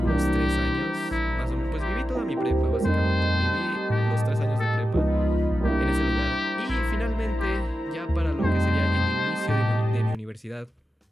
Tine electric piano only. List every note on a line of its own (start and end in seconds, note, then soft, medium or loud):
0.07 0.68 C2 loud
1.11 2.11 A#1 medium
2.51 2.69 D2 loud
2.85 3.47 F2 loud
3.90 4.90 A2 medium
4.95 5.44 C#2 loud
5.51 5.62 B1 medium
5.64 6.26 C2 loud
6.69 7.69 A#1 medium
8.09 8.28 D2 medium
8.44 9.05 F2 loud
9.49 10.15 A2 medium